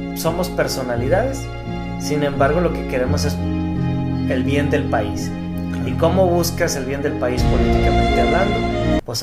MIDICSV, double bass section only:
0, 0, Header, 1, 2, 480
1, 0, Start_track
1, 0, Key_signature, -5, "minor"
1, 0, Tempo, 700935
1, 655, Time_signature, 3, 2, 24, 8
1, 3051, Tempo, 730816
1, 4971, Tempo, 706714
1, 6068, End_track
2, 0, Start_track
2, 0, Title_t, "Double bass section"
2, 0, Program_c, 0, 48
2, 0, Note_on_c, 0, 34, 42
2, 96, Note_off_c, 0, 34, 0
2, 175, Note_on_c, 0, 34, 47
2, 580, Note_off_c, 0, 34, 0
2, 657, Note_on_c, 0, 34, 55
2, 1062, Note_off_c, 0, 34, 0
2, 1142, Note_on_c, 0, 34, 62
2, 1543, Note_off_c, 0, 34, 0
2, 1616, Note_on_c, 0, 34, 57
2, 2017, Note_off_c, 0, 34, 0
2, 2092, Note_on_c, 0, 29, 68
2, 2493, Note_off_c, 0, 29, 0
2, 2565, Note_on_c, 0, 29, 52
2, 2974, Note_off_c, 0, 29, 0
2, 3048, Note_on_c, 0, 29, 47
2, 3450, Note_off_c, 0, 29, 0
2, 3523, Note_on_c, 0, 29, 47
2, 3930, Note_off_c, 0, 29, 0
2, 4001, Note_on_c, 0, 29, 43
2, 4412, Note_off_c, 0, 29, 0
2, 4485, Note_on_c, 0, 29, 40
2, 4895, Note_off_c, 0, 29, 0
2, 4969, Note_on_c, 0, 34, 70
2, 5399, Note_off_c, 0, 34, 0
2, 5458, Note_on_c, 0, 34, 59
2, 5878, Note_off_c, 0, 34, 0
2, 5934, Note_on_c, 0, 34, 62
2, 6068, Note_off_c, 0, 34, 0
2, 6068, End_track
0, 0, End_of_file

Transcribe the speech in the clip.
somos personalidades. Sin embargo, lo que queremos es el bien del país. ¿Y cómo buscas el bien del país políticamente hablando? Pues